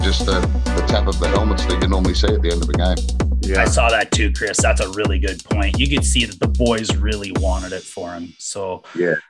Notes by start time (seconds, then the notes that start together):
0.20 B1 B3, open hi-hat
0.32 B1 F#3 B3 D4, closed hi-hat
0.43 kick, closed hi-hat
0.55 B3
0.66 B1 F#3 B3 D4, open hi-hat
0.78 B1, closed hi-hat
0.89 F#3 B3 D4, kick, closed hi-hat
1.01 B3
1.12 B1, open hi-hat
1.24 B1 F#3 B3 D4, closed hi-hat
1.35 B3, kick, closed hi-hat
1.58 B1 F#3 B3 D4, open hi-hat
1.70 B1 B3, closed hi-hat
1.82 kick, closed hi-hat
1.93 B3, open hi-hat
2.05 B1 B3, kick, open hi-hat
2.16 B1, closed hi-hat
2.28 B3, kick, closed hi-hat
2.39 B3
2.51 B1, open hi-hat
2.62 B1 B3, closed hi-hat
2.74 B3, kick, closed hi-hat
2.86 open hi-hat
2.97 B1 B3, open hi-hat
3.09 B1 B3, closed hi-hat
3.20 kick, closed hi-hat
3.32 B3
3.43 B1 B3, open hi-hat
3.55 B1, closed hi-hat
3.66 kick, closed hi-hat
3.89 open hi-hat
4.01 closed hi-hat
4.12 kick, closed hi-hat
4.36 open hi-hat
4.47 closed hi-hat
4.59 kick, closed hi-hat
4.82 open hi-hat
4.93 closed hi-hat
5.05 kick, closed hi-hat
5.28 open hi-hat
5.39 closed hi-hat
5.51 kick, closed hi-hat
5.62 open hi-hat
5.74 kick, open hi-hat
5.86 closed hi-hat
5.97 kick, closed hi-hat
6.20 open hi-hat
6.32 closed hi-hat
6.43 kick, closed hi-hat
6.55 open hi-hat
6.66 open hi-hat
6.78 closed hi-hat
6.89 kick, closed hi-hat
7.12 open hi-hat
7.24 closed hi-hat
7.35 kick, crash